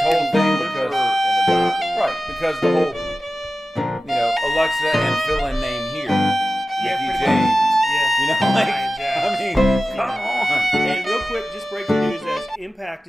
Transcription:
Already playing: violin F5
0.33 nylon-string guitar D#3 G3 A#3 D#4 A#4, violin D#5
0.93 violin G5
1.47 nylon-string guitar F3 C4 F4 A4
1.82 violin F5
2.07 violin D#5
2.62 nylon-string guitar F3 C4 F4 A4
2.95 violin D5
3.23 violin D5
3.75 nylon-string guitar A#2 D3 F3 A#3 D4 A#4
4.09 violin F5
4.37 violin A#5
4.93 nylon-string guitar A#2 D3 F3 A#3 D4 A#4, violin D#5
5.39 violin F5
5.51 violin D5
6.08 nylon-string guitar G2 D3 F3 B3 D4 B4, violin G5
6.69 violin G5
7.25 nylon-string guitar G2 D3 F3 B3 D4 B4, violin A5
7.83 violin A#5
8.40 nylon-string guitar C3 G3 C4 E4 C5, violin G5
8.99 violin F5
9.56 nylon-string guitar C3 G3 C4 E4 C5, violin E5
10.08 violin G5
10.16 violin F#5
10.73 nylon-string guitar D3 A3 D4 F#4 A4
11.07 violin D#5
11.34 violin D5
11.88 nylon-string guitar D3 A3 D4 F#4 A4
12.24 violin C5
12.37 violin D5
12.51 violin A5

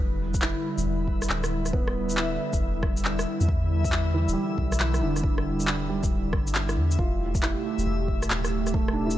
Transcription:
Already playing: felt piano B3
0.00 808-style bass E1, analog synth pad D3 G3 E4, synth texture E5
0.34 kick, shaker
0.42 felt piano E4, clap
0.78 808-style bass D1, shaker
0.86 808-style bass E1
1.08 kick
1.22 cross-stick, shaker
1.29 808-style bass D1, clap
1.44 cross-stick, shaker
1.66 cross-stick, shaker
1.73 felt piano B3, kick
1.88 cross-stick
2.09 shaker
2.17 clap
2.53 808-style bass D1, kick, shaker
2.61 808-style bass E1
2.83 kick, cross-stick
2.97 shaker
3.05 clap
3.19 cross-stick, shaker
3.41 808-style bass E2, shaker
3.49 kick
3.84 kick, shaker
3.92 clap
4.14 felt piano E3
4.28 808-style bass D1, shaker
4.33 felt piano G3
4.58 808-style bass B1, kick
4.72 cross-stick, shaker
4.80 clap
4.94 cross-stick, shaker
5.02 808-style bass E1, felt piano D3
5.16 cross-stick, shaker
5.24 kick
5.38 cross-stick
5.60 shaker
5.67 clap
5.89 felt piano G3
6.03 808-style bass D1, kick, shaker
6.33 808-style bass G1, kick, cross-stick
6.47 shaker
6.55 clap
6.69 cross-stick, shaker
6.77 808-style bass E2
6.91 shaker
6.99 808-style bass E1, analog synth pad B2 A3 G4, felt piano F4, kick
7.35 kick, shaker
7.43 felt piano E4, clap
7.78 808-style bass D1, shaker
7.86 808-style bass E1
8.08 kick
8.22 cross-stick, shaker
8.30 808-style bass D1, clap
8.45 cross-stick, shaker
8.67 cross-stick, shaker
8.74 felt piano A3, kick
8.88 cross-stick
8.93 felt piano D4
9.06 felt piano E4
9.10 shaker

